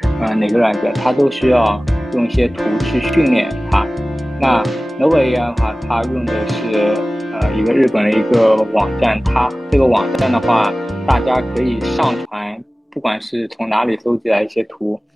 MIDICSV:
0, 0, Header, 1, 5, 480
1, 0, Start_track
1, 0, Key_signature, -1, "minor"
1, 0, Tempo, 923077
1, 18, Time_signature, 4, 2, 24, 8
1, 6373, End_track
2, 0, Start_track
2, 0, Title_t, "Electric grand piano"
2, 0, Program_c, 0, 2
2, 14, Note_on_c, 0, 53, 81
2, 16, Note_on_c, 0, 62, 74
2, 18, Note_on_c, 0, 64, 72
2, 21, Note_on_c, 0, 72, 91
2, 352, Note_off_c, 0, 53, 0
2, 353, Note_off_c, 0, 62, 0
2, 355, Note_off_c, 0, 64, 0
2, 356, Note_off_c, 0, 72, 0
2, 381, Note_on_c, 0, 53, 81
2, 383, Note_on_c, 0, 62, 75
2, 385, Note_on_c, 0, 64, 74
2, 387, Note_on_c, 0, 72, 90
2, 709, Note_off_c, 0, 53, 0
2, 710, Note_off_c, 0, 62, 0
2, 711, Note_off_c, 0, 64, 0
2, 712, Note_off_c, 0, 72, 0
2, 733, Note_on_c, 0, 53, 76
2, 736, Note_on_c, 0, 62, 70
2, 739, Note_on_c, 0, 64, 69
2, 741, Note_on_c, 0, 72, 83
2, 878, Note_off_c, 0, 53, 0
2, 880, Note_off_c, 0, 62, 0
2, 881, Note_off_c, 0, 64, 0
2, 882, Note_off_c, 0, 72, 0
2, 972, Note_on_c, 0, 53, 72
2, 975, Note_on_c, 0, 62, 67
2, 978, Note_on_c, 0, 64, 69
2, 980, Note_on_c, 0, 72, 80
2, 1312, Note_off_c, 0, 53, 0
2, 1313, Note_off_c, 0, 62, 0
2, 1314, Note_off_c, 0, 64, 0
2, 1315, Note_off_c, 0, 72, 0
2, 1339, Note_on_c, 0, 53, 96
2, 1341, Note_on_c, 0, 62, 87
2, 1344, Note_on_c, 0, 64, 86
2, 1346, Note_on_c, 0, 72, 106
2, 1552, Note_off_c, 0, 53, 0
2, 1552, Note_off_c, 0, 62, 0
2, 1554, Note_off_c, 0, 64, 0
2, 1555, Note_off_c, 0, 72, 0
2, 1578, Note_on_c, 0, 53, 93
2, 1580, Note_on_c, 0, 62, 85
2, 1582, Note_on_c, 0, 64, 85
2, 1584, Note_on_c, 0, 72, 104
2, 1907, Note_off_c, 0, 53, 0
2, 1909, Note_off_c, 0, 62, 0
2, 1910, Note_off_c, 0, 64, 0
2, 1911, Note_off_c, 0, 72, 0
2, 1932, Note_on_c, 0, 53, 82
2, 1935, Note_on_c, 0, 62, 75
2, 1937, Note_on_c, 0, 64, 73
2, 1940, Note_on_c, 0, 72, 89
2, 2272, Note_off_c, 0, 53, 0
2, 2273, Note_off_c, 0, 62, 0
2, 2274, Note_off_c, 0, 64, 0
2, 2276, Note_off_c, 0, 72, 0
2, 2301, Note_on_c, 0, 53, 81
2, 2303, Note_on_c, 0, 62, 72
2, 2306, Note_on_c, 0, 64, 73
2, 2309, Note_on_c, 0, 72, 92
2, 2629, Note_off_c, 0, 53, 0
2, 2630, Note_off_c, 0, 62, 0
2, 2632, Note_off_c, 0, 64, 0
2, 2633, Note_off_c, 0, 72, 0
2, 2654, Note_on_c, 0, 53, 75
2, 2655, Note_on_c, 0, 62, 69
2, 2659, Note_on_c, 0, 64, 67
2, 2662, Note_on_c, 0, 72, 82
2, 2799, Note_off_c, 0, 53, 0
2, 2799, Note_off_c, 0, 62, 0
2, 2801, Note_off_c, 0, 64, 0
2, 2803, Note_off_c, 0, 72, 0
2, 2894, Note_on_c, 0, 53, 70
2, 2895, Note_on_c, 0, 62, 66
2, 2898, Note_on_c, 0, 64, 65
2, 2901, Note_on_c, 0, 72, 82
2, 3232, Note_off_c, 0, 53, 0
2, 3233, Note_off_c, 0, 62, 0
2, 3235, Note_off_c, 0, 64, 0
2, 3236, Note_off_c, 0, 72, 0
2, 3259, Note_on_c, 0, 53, 95
2, 3262, Note_on_c, 0, 62, 88
2, 3265, Note_on_c, 0, 64, 86
2, 3267, Note_on_c, 0, 72, 106
2, 3472, Note_off_c, 0, 53, 0
2, 3473, Note_off_c, 0, 62, 0
2, 3474, Note_off_c, 0, 64, 0
2, 3476, Note_off_c, 0, 72, 0
2, 3500, Note_on_c, 0, 53, 96
2, 3504, Note_on_c, 0, 62, 87
2, 3506, Note_on_c, 0, 64, 84
2, 3508, Note_on_c, 0, 72, 104
2, 3829, Note_off_c, 0, 53, 0
2, 3830, Note_off_c, 0, 62, 0
2, 3832, Note_off_c, 0, 64, 0
2, 3833, Note_off_c, 0, 72, 0
2, 3854, Note_on_c, 0, 53, 80
2, 3857, Note_on_c, 0, 60, 74
2, 3860, Note_on_c, 0, 62, 73
2, 3862, Note_on_c, 0, 70, 88
2, 4193, Note_off_c, 0, 53, 0
2, 4194, Note_off_c, 0, 60, 0
2, 4196, Note_off_c, 0, 62, 0
2, 4197, Note_off_c, 0, 70, 0
2, 4221, Note_on_c, 0, 53, 81
2, 4223, Note_on_c, 0, 60, 74
2, 4226, Note_on_c, 0, 62, 75
2, 4228, Note_on_c, 0, 70, 92
2, 4549, Note_off_c, 0, 53, 0
2, 4550, Note_off_c, 0, 60, 0
2, 4551, Note_off_c, 0, 62, 0
2, 4552, Note_off_c, 0, 70, 0
2, 4575, Note_on_c, 0, 53, 76
2, 4577, Note_on_c, 0, 60, 68
2, 4580, Note_on_c, 0, 62, 69
2, 4583, Note_on_c, 0, 70, 84
2, 4719, Note_off_c, 0, 53, 0
2, 4720, Note_off_c, 0, 60, 0
2, 4722, Note_off_c, 0, 62, 0
2, 4723, Note_off_c, 0, 70, 0
2, 4814, Note_on_c, 0, 53, 72
2, 4816, Note_on_c, 0, 60, 65
2, 4820, Note_on_c, 0, 62, 66
2, 4822, Note_on_c, 0, 70, 80
2, 5152, Note_off_c, 0, 53, 0
2, 5153, Note_off_c, 0, 60, 0
2, 5155, Note_off_c, 0, 62, 0
2, 5156, Note_off_c, 0, 70, 0
2, 5179, Note_on_c, 0, 53, 94
2, 5182, Note_on_c, 0, 60, 88
2, 5184, Note_on_c, 0, 62, 85
2, 5187, Note_on_c, 0, 70, 102
2, 5391, Note_off_c, 0, 53, 0
2, 5393, Note_off_c, 0, 60, 0
2, 5394, Note_off_c, 0, 62, 0
2, 5395, Note_off_c, 0, 70, 0
2, 5420, Note_on_c, 0, 53, 93
2, 5423, Note_on_c, 0, 60, 85
2, 5426, Note_on_c, 0, 62, 86
2, 5428, Note_on_c, 0, 70, 106
2, 5749, Note_off_c, 0, 53, 0
2, 5750, Note_off_c, 0, 60, 0
2, 5752, Note_off_c, 0, 62, 0
2, 5753, Note_off_c, 0, 70, 0
2, 5772, Note_on_c, 0, 53, 84
2, 5775, Note_on_c, 0, 60, 73
2, 5778, Note_on_c, 0, 62, 75
2, 5780, Note_on_c, 0, 70, 92
2, 6112, Note_off_c, 0, 53, 0
2, 6113, Note_off_c, 0, 60, 0
2, 6114, Note_off_c, 0, 62, 0
2, 6115, Note_off_c, 0, 70, 0
2, 6141, Note_on_c, 0, 53, 83
2, 6144, Note_on_c, 0, 60, 75
2, 6146, Note_on_c, 0, 62, 75
2, 6149, Note_on_c, 0, 70, 92
2, 6373, Note_off_c, 0, 53, 0
2, 6373, Note_off_c, 0, 60, 0
2, 6373, Note_off_c, 0, 62, 0
2, 6373, Note_off_c, 0, 70, 0
2, 6373, End_track
3, 0, Start_track
3, 0, Title_t, "Fretless electric bass"
3, 0, Program_c, 1, 35
3, 20, Note_on_c, 1, 38, 88
3, 112, Note_off_c, 1, 38, 0
3, 739, Note_on_c, 1, 38, 88
3, 1052, Note_off_c, 1, 38, 0
3, 1218, Note_on_c, 1, 41, 76
3, 1311, Note_off_c, 1, 41, 0
3, 1457, Note_on_c, 1, 33, 95
3, 1551, Note_off_c, 1, 33, 0
3, 1582, Note_on_c, 1, 36, 98
3, 1667, Note_off_c, 1, 36, 0
3, 1822, Note_on_c, 1, 33, 75
3, 1907, Note_off_c, 1, 33, 0
3, 2063, Note_on_c, 1, 38, 81
3, 2370, Note_off_c, 1, 38, 0
3, 2658, Note_on_c, 1, 38, 84
3, 2839, Note_off_c, 1, 38, 0
3, 3025, Note_on_c, 1, 38, 89
3, 3331, Note_off_c, 1, 38, 0
3, 3857, Note_on_c, 1, 36, 91
3, 3951, Note_off_c, 1, 36, 0
3, 4575, Note_on_c, 1, 36, 89
3, 4890, Note_off_c, 1, 36, 0
3, 5056, Note_on_c, 1, 41, 79
3, 5151, Note_off_c, 1, 41, 0
3, 5297, Note_on_c, 1, 43, 93
3, 5391, Note_off_c, 1, 43, 0
3, 5423, Note_on_c, 1, 46, 100
3, 5507, Note_off_c, 1, 46, 0
3, 5663, Note_on_c, 1, 43, 81
3, 5748, Note_off_c, 1, 43, 0
3, 5903, Note_on_c, 1, 36, 79
3, 6209, Note_off_c, 1, 36, 0
3, 6373, End_track
4, 0, Start_track
4, 0, Title_t, "Muted fretless electric bass strokes"
4, 1344, Note_on_c, 9, 29, 43
4, 1396, Note_off_c, 9, 29, 0
4, 5184, Note_on_c, 9, 29, 43
4, 5236, Note_off_c, 9, 29, 0
4, 6373, End_track
5, 0, Start_track
5, 0, Title_t, "Drums"
5, 15, Note_on_c, 9, 42, 92
5, 20, Note_on_c, 9, 36, 120
5, 67, Note_off_c, 9, 42, 0
5, 72, Note_off_c, 9, 36, 0
5, 142, Note_on_c, 9, 42, 40
5, 194, Note_off_c, 9, 42, 0
5, 256, Note_on_c, 9, 42, 65
5, 308, Note_off_c, 9, 42, 0
5, 383, Note_on_c, 9, 42, 40
5, 435, Note_off_c, 9, 42, 0
5, 496, Note_on_c, 9, 38, 121
5, 496, Note_on_c, 9, 42, 93
5, 548, Note_off_c, 9, 38, 0
5, 548, Note_off_c, 9, 42, 0
5, 623, Note_on_c, 9, 42, 39
5, 675, Note_off_c, 9, 42, 0
5, 737, Note_on_c, 9, 42, 39
5, 789, Note_off_c, 9, 42, 0
5, 864, Note_on_c, 9, 42, 40
5, 916, Note_off_c, 9, 42, 0
5, 977, Note_on_c, 9, 42, 91
5, 980, Note_on_c, 9, 36, 116
5, 1029, Note_off_c, 9, 42, 0
5, 1032, Note_off_c, 9, 36, 0
5, 1105, Note_on_c, 9, 42, 39
5, 1157, Note_off_c, 9, 42, 0
5, 1218, Note_on_c, 9, 36, 107
5, 1219, Note_on_c, 9, 42, 67
5, 1270, Note_off_c, 9, 36, 0
5, 1271, Note_off_c, 9, 42, 0
5, 1345, Note_on_c, 9, 42, 40
5, 1397, Note_off_c, 9, 42, 0
5, 1458, Note_on_c, 9, 38, 122
5, 1458, Note_on_c, 9, 42, 91
5, 1510, Note_off_c, 9, 38, 0
5, 1510, Note_off_c, 9, 42, 0
5, 1584, Note_on_c, 9, 42, 39
5, 1636, Note_off_c, 9, 42, 0
5, 1697, Note_on_c, 9, 42, 63
5, 1749, Note_off_c, 9, 42, 0
5, 1824, Note_on_c, 9, 42, 41
5, 1876, Note_off_c, 9, 42, 0
5, 1934, Note_on_c, 9, 36, 122
5, 1937, Note_on_c, 9, 42, 89
5, 1986, Note_off_c, 9, 36, 0
5, 1989, Note_off_c, 9, 42, 0
5, 2065, Note_on_c, 9, 42, 39
5, 2117, Note_off_c, 9, 42, 0
5, 2177, Note_on_c, 9, 42, 63
5, 2229, Note_off_c, 9, 42, 0
5, 2304, Note_on_c, 9, 42, 38
5, 2356, Note_off_c, 9, 42, 0
5, 2417, Note_on_c, 9, 38, 119
5, 2417, Note_on_c, 9, 42, 88
5, 2469, Note_off_c, 9, 38, 0
5, 2469, Note_off_c, 9, 42, 0
5, 2544, Note_on_c, 9, 42, 39
5, 2596, Note_off_c, 9, 42, 0
5, 2657, Note_on_c, 9, 42, 36
5, 2709, Note_off_c, 9, 42, 0
5, 2785, Note_on_c, 9, 42, 40
5, 2837, Note_off_c, 9, 42, 0
5, 2899, Note_on_c, 9, 42, 87
5, 2902, Note_on_c, 9, 36, 108
5, 2951, Note_off_c, 9, 42, 0
5, 2954, Note_off_c, 9, 36, 0
5, 3025, Note_on_c, 9, 42, 38
5, 3077, Note_off_c, 9, 42, 0
5, 3138, Note_on_c, 9, 42, 64
5, 3190, Note_off_c, 9, 42, 0
5, 3264, Note_on_c, 9, 42, 38
5, 3316, Note_off_c, 9, 42, 0
5, 3377, Note_on_c, 9, 38, 117
5, 3377, Note_on_c, 9, 42, 92
5, 3429, Note_off_c, 9, 38, 0
5, 3429, Note_off_c, 9, 42, 0
5, 3503, Note_on_c, 9, 42, 38
5, 3555, Note_off_c, 9, 42, 0
5, 3618, Note_on_c, 9, 42, 60
5, 3670, Note_off_c, 9, 42, 0
5, 3745, Note_on_c, 9, 42, 37
5, 3797, Note_off_c, 9, 42, 0
5, 3857, Note_on_c, 9, 36, 108
5, 3857, Note_on_c, 9, 42, 87
5, 3909, Note_off_c, 9, 36, 0
5, 3909, Note_off_c, 9, 42, 0
5, 3984, Note_on_c, 9, 42, 38
5, 4036, Note_off_c, 9, 42, 0
5, 4097, Note_on_c, 9, 42, 59
5, 4149, Note_off_c, 9, 42, 0
5, 4224, Note_on_c, 9, 42, 37
5, 4276, Note_off_c, 9, 42, 0
5, 4336, Note_on_c, 9, 38, 113
5, 4336, Note_on_c, 9, 42, 85
5, 4388, Note_off_c, 9, 38, 0
5, 4388, Note_off_c, 9, 42, 0
5, 4463, Note_on_c, 9, 42, 37
5, 4515, Note_off_c, 9, 42, 0
5, 4576, Note_on_c, 9, 42, 36
5, 4628, Note_off_c, 9, 42, 0
5, 4702, Note_on_c, 9, 42, 36
5, 4754, Note_off_c, 9, 42, 0
5, 4815, Note_on_c, 9, 36, 104
5, 4815, Note_on_c, 9, 42, 85
5, 4867, Note_off_c, 9, 36, 0
5, 4867, Note_off_c, 9, 42, 0
5, 4943, Note_on_c, 9, 42, 37
5, 4995, Note_off_c, 9, 42, 0
5, 5056, Note_on_c, 9, 36, 107
5, 5056, Note_on_c, 9, 42, 63
5, 5108, Note_off_c, 9, 36, 0
5, 5108, Note_off_c, 9, 42, 0
5, 5182, Note_on_c, 9, 42, 37
5, 5234, Note_off_c, 9, 42, 0
5, 5297, Note_on_c, 9, 38, 117
5, 5297, Note_on_c, 9, 42, 88
5, 5349, Note_off_c, 9, 38, 0
5, 5349, Note_off_c, 9, 42, 0
5, 5423, Note_on_c, 9, 42, 38
5, 5475, Note_off_c, 9, 42, 0
5, 5535, Note_on_c, 9, 42, 60
5, 5587, Note_off_c, 9, 42, 0
5, 5662, Note_on_c, 9, 42, 38
5, 5714, Note_off_c, 9, 42, 0
5, 5774, Note_on_c, 9, 36, 109
5, 5776, Note_on_c, 9, 42, 88
5, 5826, Note_off_c, 9, 36, 0
5, 5828, Note_off_c, 9, 42, 0
5, 5903, Note_on_c, 9, 42, 37
5, 5955, Note_off_c, 9, 42, 0
5, 6014, Note_on_c, 9, 42, 62
5, 6066, Note_off_c, 9, 42, 0
5, 6142, Note_on_c, 9, 42, 37
5, 6194, Note_off_c, 9, 42, 0
5, 6255, Note_on_c, 9, 38, 110
5, 6255, Note_on_c, 9, 42, 85
5, 6307, Note_off_c, 9, 38, 0
5, 6307, Note_off_c, 9, 42, 0
5, 6373, End_track
0, 0, End_of_file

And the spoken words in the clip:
呃哪个软件，它都需要用一些图去训练它。那 Nova AI 的话，它用的是呃一个日本的一个网站，它这个网站的话，大家可以上传，不管是从哪里搜集来一些图，